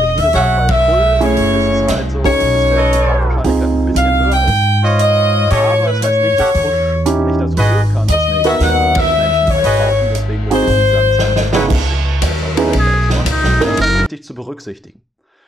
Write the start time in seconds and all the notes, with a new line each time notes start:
Already playing: E1 D#5
0.17 D#2 E5, open hi-hat
0.33 B1 F#4 G#4 C#5 E5 F#5, open hi-hat
0.69 E5, kick, ride
1.20 A3 C#4 E4 G#4 C#5, open hi-hat
1.37 F#1, open hi-hat
1.88 C2, snare, closed hi-hat
2.24 C#4 D#4 F#4 A4 C#5, kick, open hi-hat
2.40 B1, open hi-hat
2.76 A4 B4 C#5 D#5
2.93 closed hi-hat
3.44 C#2 C4 D#4 F4 G#4, open hi-hat
3.95 C2 F5, closed hi-hat
4.31 G5, open hi-hat
4.47 G#2, open hi-hat
4.83 F4 C5 C#5 D#5
4.99 D#5, closed hi-hat
5.50 A2 G4 A4 C#5 D#5, open hi-hat
5.86 B4
6.02 C#5, closed hi-hat
6.38 G4 A4 C#5 F#5, muted upright bass stroke, open hi-hat
6.54 E2, open hi-hat
7.06 C#4 D#4 E4 G4, closed hi-hat
7.57 G#1 F#4 G#4 B4 D#5, open hi-hat
8.08 D#2 D#5, closed hi-hat
8.44 B3 D#4 F#4 G#4 A#4 B4 E5 F#5, open hi-hat
8.60 D#2 F#5, snare, open hi-hat
8.95 E5, kick, ride
9.47 C#5, kick, open hi-hat
9.63 G#1 F#4 G#4 B4 D#5, open hi-hat
10.15 closed hi-hat
10.50 C4 D#4 F#4 G#4 C5, open hi-hat
10.67 G#1, open hi-hat
11.19 snare
11.36 snare
11.53 C#3 B3 D#4 E4 G#4 B4 C#5 F#5, snare
11.70 C#2, kick, crash
12.22 D#2, hi-hat pedal, ride
12.57 B3 C#4 D#4 E4 G#4, ride
12.73 B1, ride
12.79 G#4
13.10 B3, snare
13.24 C#2, hi-hat pedal, ride
13.30 D#4
13.43 B1, snare
13.60 G#1 A#3 C#4 D#4 E4 A#4, snare, ride
13.65 G#4
13.77 F#1, ride
13.81 A#4